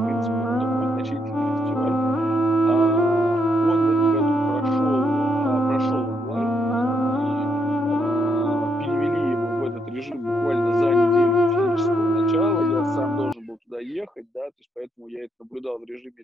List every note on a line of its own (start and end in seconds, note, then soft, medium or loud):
0.00 10.01 A2 soft
0.00 0.47 A#3 medium
0.45 1.05 C4 medium
1.32 1.71 D4 medium
1.75 2.18 C4 medium
2.17 2.99 E4 loud
2.98 3.40 F4 loud
3.39 4.22 E4 loud
4.21 4.61 D4 loud
4.61 5.06 C4 medium
5.05 5.49 D4 medium
5.47 6.04 C4 medium
6.31 6.74 A#3 medium
6.73 7.17 C4 medium
7.16 8.03 D4 medium
8.02 8.44 E4 medium
8.44 8.84 D4 medium
8.87 9.72 F4 medium
10.18 13.32 A2 soft
10.18 11.60 F4 loud
11.58 11.68 G4 medium
11.67 11.76 F4 medium
11.75 11.87 E4 medium
11.85 11.96 F4 medium
11.94 12.82 E4 medium
12.80 13.32 D4 medium